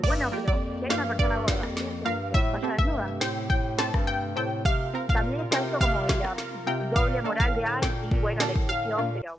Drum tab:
CC |x---------------|----------------|----------------|----------------|
SD |------o---oro---|------o---or----|------o---oro---|------o---o-----|
BD |o--o----o-o-----|o--o----o--o----|o--o----o-o-----|o--o--o-o--o----|